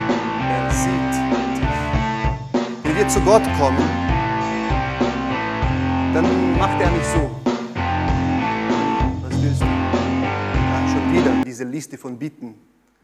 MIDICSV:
0, 0, Header, 1, 4, 480
1, 0, Start_track
1, 0, Tempo, 614754
1, 557, Time_signature, 4, 2, 24, 8
1, 8925, End_track
2, 0, Start_track
2, 0, Title_t, "Overdriven electric guitar"
2, 0, Program_c, 0, 29
2, 0, Note_on_c, 0, 45, 96
2, 0, Note_on_c, 0, 52, 98
2, 0, Note_on_c, 0, 57, 106
2, 300, Note_off_c, 0, 45, 0
2, 303, Note_on_c, 0, 48, 95
2, 306, Note_off_c, 0, 52, 0
2, 309, Note_on_c, 0, 55, 96
2, 313, Note_off_c, 0, 57, 0
2, 316, Note_on_c, 0, 60, 97
2, 535, Note_off_c, 0, 48, 0
2, 541, Note_off_c, 0, 55, 0
2, 545, Note_on_c, 0, 48, 87
2, 549, Note_off_c, 0, 60, 0
2, 550, Note_on_c, 0, 55, 100
2, 558, Note_on_c, 0, 60, 104
2, 1261, Note_off_c, 0, 48, 0
2, 1264, Note_off_c, 0, 55, 0
2, 1267, Note_on_c, 0, 50, 97
2, 1268, Note_off_c, 0, 60, 0
2, 1275, Note_on_c, 0, 57, 101
2, 1282, Note_on_c, 0, 62, 89
2, 1503, Note_off_c, 0, 50, 0
2, 1507, Note_off_c, 0, 57, 0
2, 1510, Note_off_c, 0, 62, 0
2, 1515, Note_on_c, 0, 57, 96
2, 1520, Note_on_c, 0, 64, 93
2, 1523, Note_on_c, 0, 69, 106
2, 1747, Note_off_c, 0, 57, 0
2, 1749, Note_off_c, 0, 64, 0
2, 1751, Note_off_c, 0, 69, 0
2, 2223, Note_on_c, 0, 48, 92
2, 2233, Note_on_c, 0, 55, 89
2, 2239, Note_on_c, 0, 60, 97
2, 2697, Note_off_c, 0, 60, 0
2, 2700, Note_off_c, 0, 48, 0
2, 2704, Note_off_c, 0, 55, 0
2, 2704, Note_on_c, 0, 53, 85
2, 2707, Note_on_c, 0, 60, 90
2, 2712, Note_on_c, 0, 65, 96
2, 3177, Note_off_c, 0, 53, 0
2, 3181, Note_off_c, 0, 60, 0
2, 3181, Note_on_c, 0, 45, 89
2, 3184, Note_off_c, 0, 65, 0
2, 3188, Note_on_c, 0, 52, 87
2, 3192, Note_on_c, 0, 57, 91
2, 3658, Note_off_c, 0, 45, 0
2, 3661, Note_off_c, 0, 52, 0
2, 3663, Note_off_c, 0, 57, 0
2, 3667, Note_on_c, 0, 48, 86
2, 3675, Note_on_c, 0, 55, 94
2, 3678, Note_on_c, 0, 60, 96
2, 4138, Note_off_c, 0, 48, 0
2, 4141, Note_off_c, 0, 55, 0
2, 4141, Note_on_c, 0, 45, 82
2, 4144, Note_on_c, 0, 52, 100
2, 4146, Note_off_c, 0, 60, 0
2, 4153, Note_on_c, 0, 57, 97
2, 4378, Note_off_c, 0, 45, 0
2, 4379, Note_off_c, 0, 52, 0
2, 4383, Note_on_c, 0, 41, 81
2, 4384, Note_off_c, 0, 57, 0
2, 4393, Note_on_c, 0, 48, 95
2, 4398, Note_on_c, 0, 53, 98
2, 5099, Note_off_c, 0, 41, 0
2, 5104, Note_off_c, 0, 48, 0
2, 5105, Note_on_c, 0, 43, 95
2, 5107, Note_off_c, 0, 53, 0
2, 5110, Note_on_c, 0, 50, 85
2, 5118, Note_on_c, 0, 55, 103
2, 5331, Note_off_c, 0, 50, 0
2, 5340, Note_off_c, 0, 43, 0
2, 5340, Note_on_c, 0, 50, 87
2, 5346, Note_off_c, 0, 55, 0
2, 5349, Note_on_c, 0, 57, 89
2, 5349, Note_on_c, 0, 62, 106
2, 5578, Note_off_c, 0, 50, 0
2, 5582, Note_off_c, 0, 57, 0
2, 5582, Note_off_c, 0, 62, 0
2, 6057, Note_on_c, 0, 41, 94
2, 6064, Note_on_c, 0, 48, 89
2, 6069, Note_on_c, 0, 53, 91
2, 6537, Note_off_c, 0, 41, 0
2, 6540, Note_off_c, 0, 48, 0
2, 6543, Note_off_c, 0, 53, 0
2, 6545, Note_on_c, 0, 45, 87
2, 6553, Note_on_c, 0, 52, 103
2, 6556, Note_on_c, 0, 57, 107
2, 7021, Note_off_c, 0, 45, 0
2, 7025, Note_off_c, 0, 52, 0
2, 7027, Note_off_c, 0, 57, 0
2, 7031, Note_on_c, 0, 41, 64
2, 7032, Note_on_c, 0, 48, 73
2, 7223, Note_off_c, 0, 41, 0
2, 7224, Note_off_c, 0, 48, 0
2, 7269, Note_on_c, 0, 41, 71
2, 7271, Note_on_c, 0, 48, 72
2, 7462, Note_off_c, 0, 41, 0
2, 7464, Note_off_c, 0, 48, 0
2, 7500, Note_on_c, 0, 41, 83
2, 7506, Note_on_c, 0, 48, 94
2, 7511, Note_on_c, 0, 53, 96
2, 7980, Note_off_c, 0, 41, 0
2, 7983, Note_off_c, 0, 48, 0
2, 7985, Note_off_c, 0, 53, 0
2, 7985, Note_on_c, 0, 43, 94
2, 7986, Note_on_c, 0, 50, 93
2, 7990, Note_on_c, 0, 55, 93
2, 8220, Note_off_c, 0, 43, 0
2, 8223, Note_off_c, 0, 50, 0
2, 8223, Note_on_c, 0, 41, 94
2, 8225, Note_off_c, 0, 55, 0
2, 8229, Note_on_c, 0, 48, 105
2, 8235, Note_on_c, 0, 53, 102
2, 8925, Note_off_c, 0, 41, 0
2, 8925, Note_off_c, 0, 48, 0
2, 8925, Note_off_c, 0, 53, 0
2, 8925, End_track
3, 0, Start_track
3, 0, Title_t, "Picked electric bass"
3, 0, Program_c, 1, 34
3, 0, Note_on_c, 1, 33, 99
3, 284, Note_off_c, 1, 33, 0
3, 316, Note_on_c, 1, 36, 98
3, 539, Note_off_c, 1, 36, 0
3, 552, Note_on_c, 1, 36, 101
3, 1241, Note_off_c, 1, 36, 0
3, 1273, Note_on_c, 1, 38, 88
3, 1496, Note_off_c, 1, 38, 0
3, 1514, Note_on_c, 1, 45, 85
3, 1736, Note_off_c, 1, 45, 0
3, 2219, Note_on_c, 1, 36, 91
3, 2673, Note_off_c, 1, 36, 0
3, 2711, Note_on_c, 1, 41, 88
3, 3159, Note_off_c, 1, 41, 0
3, 3190, Note_on_c, 1, 33, 86
3, 3638, Note_off_c, 1, 33, 0
3, 3670, Note_on_c, 1, 36, 99
3, 4118, Note_off_c, 1, 36, 0
3, 4145, Note_on_c, 1, 33, 94
3, 4370, Note_off_c, 1, 33, 0
3, 4394, Note_on_c, 1, 29, 95
3, 5080, Note_off_c, 1, 29, 0
3, 5114, Note_on_c, 1, 31, 89
3, 5335, Note_off_c, 1, 31, 0
3, 5352, Note_on_c, 1, 38, 90
3, 5574, Note_off_c, 1, 38, 0
3, 6067, Note_on_c, 1, 29, 101
3, 6517, Note_off_c, 1, 29, 0
3, 6546, Note_on_c, 1, 33, 93
3, 6998, Note_off_c, 1, 33, 0
3, 7028, Note_on_c, 1, 29, 79
3, 7253, Note_off_c, 1, 29, 0
3, 7273, Note_on_c, 1, 29, 79
3, 7496, Note_off_c, 1, 29, 0
3, 7511, Note_on_c, 1, 29, 97
3, 7961, Note_off_c, 1, 29, 0
3, 8000, Note_on_c, 1, 31, 97
3, 8220, Note_off_c, 1, 31, 0
3, 8235, Note_on_c, 1, 29, 96
3, 8925, Note_off_c, 1, 29, 0
3, 8925, End_track
4, 0, Start_track
4, 0, Title_t, "Drums"
4, 70, Note_on_c, 9, 38, 109
4, 70, Note_on_c, 9, 46, 51
4, 149, Note_off_c, 9, 38, 0
4, 149, Note_off_c, 9, 46, 0
4, 550, Note_on_c, 9, 46, 50
4, 551, Note_on_c, 9, 36, 94
4, 628, Note_off_c, 9, 46, 0
4, 629, Note_off_c, 9, 36, 0
4, 1028, Note_on_c, 9, 38, 106
4, 1028, Note_on_c, 9, 46, 57
4, 1106, Note_off_c, 9, 38, 0
4, 1106, Note_off_c, 9, 46, 0
4, 1270, Note_on_c, 9, 36, 83
4, 1348, Note_off_c, 9, 36, 0
4, 1510, Note_on_c, 9, 36, 106
4, 1511, Note_on_c, 9, 46, 60
4, 1588, Note_off_c, 9, 36, 0
4, 1589, Note_off_c, 9, 46, 0
4, 1750, Note_on_c, 9, 36, 92
4, 1828, Note_off_c, 9, 36, 0
4, 1985, Note_on_c, 9, 38, 117
4, 1985, Note_on_c, 9, 46, 61
4, 2063, Note_off_c, 9, 38, 0
4, 2063, Note_off_c, 9, 46, 0
4, 2470, Note_on_c, 9, 36, 99
4, 2470, Note_on_c, 9, 46, 52
4, 2548, Note_off_c, 9, 36, 0
4, 2548, Note_off_c, 9, 46, 0
4, 2950, Note_on_c, 9, 38, 107
4, 2950, Note_on_c, 9, 46, 59
4, 3028, Note_off_c, 9, 38, 0
4, 3028, Note_off_c, 9, 46, 0
4, 3191, Note_on_c, 9, 36, 108
4, 3269, Note_off_c, 9, 36, 0
4, 3439, Note_on_c, 9, 46, 60
4, 3517, Note_off_c, 9, 46, 0
4, 3671, Note_on_c, 9, 36, 84
4, 3749, Note_off_c, 9, 36, 0
4, 3909, Note_on_c, 9, 38, 118
4, 3909, Note_on_c, 9, 46, 54
4, 3987, Note_off_c, 9, 38, 0
4, 3987, Note_off_c, 9, 46, 0
4, 4391, Note_on_c, 9, 36, 100
4, 4392, Note_on_c, 9, 46, 46
4, 4469, Note_off_c, 9, 36, 0
4, 4470, Note_off_c, 9, 46, 0
4, 4870, Note_on_c, 9, 38, 108
4, 4870, Note_on_c, 9, 46, 53
4, 4948, Note_off_c, 9, 38, 0
4, 4948, Note_off_c, 9, 46, 0
4, 5111, Note_on_c, 9, 36, 74
4, 5189, Note_off_c, 9, 36, 0
4, 5350, Note_on_c, 9, 36, 118
4, 5350, Note_on_c, 9, 46, 57
4, 5428, Note_off_c, 9, 36, 0
4, 5428, Note_off_c, 9, 46, 0
4, 5590, Note_on_c, 9, 36, 87
4, 5668, Note_off_c, 9, 36, 0
4, 5825, Note_on_c, 9, 38, 113
4, 5825, Note_on_c, 9, 46, 59
4, 5904, Note_off_c, 9, 38, 0
4, 5904, Note_off_c, 9, 46, 0
4, 6309, Note_on_c, 9, 36, 96
4, 6312, Note_on_c, 9, 46, 54
4, 6387, Note_off_c, 9, 36, 0
4, 6390, Note_off_c, 9, 46, 0
4, 6790, Note_on_c, 9, 38, 121
4, 6790, Note_on_c, 9, 46, 59
4, 6868, Note_off_c, 9, 38, 0
4, 6868, Note_off_c, 9, 46, 0
4, 7029, Note_on_c, 9, 36, 103
4, 7107, Note_off_c, 9, 36, 0
4, 7273, Note_on_c, 9, 46, 58
4, 7351, Note_off_c, 9, 46, 0
4, 7511, Note_on_c, 9, 36, 87
4, 7589, Note_off_c, 9, 36, 0
4, 7754, Note_on_c, 9, 38, 109
4, 7754, Note_on_c, 9, 46, 63
4, 7832, Note_off_c, 9, 38, 0
4, 7832, Note_off_c, 9, 46, 0
4, 8232, Note_on_c, 9, 36, 98
4, 8233, Note_on_c, 9, 46, 51
4, 8310, Note_off_c, 9, 36, 0
4, 8311, Note_off_c, 9, 46, 0
4, 8715, Note_on_c, 9, 38, 116
4, 8715, Note_on_c, 9, 46, 54
4, 8793, Note_off_c, 9, 38, 0
4, 8793, Note_off_c, 9, 46, 0
4, 8925, End_track
0, 0, End_of_file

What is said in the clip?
er sieht dich. Wenn wir zu Gott kommen, dann macht er nicht so, hm, was willst du? Ja, schon wieder diese Liste von Bitten,